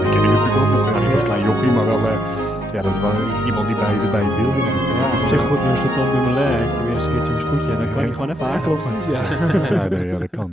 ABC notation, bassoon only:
X:1
M:3/4
L:1/8
Q:1/4=130
K:Abmix
V:1 name="Bassoon" clef=bass
A,2 A,2 F, G, | A,2 A,2 A, z | [K:Ab] G,6 | F,6 |
A,6 | G,4- G, z | A,4 A,2 |]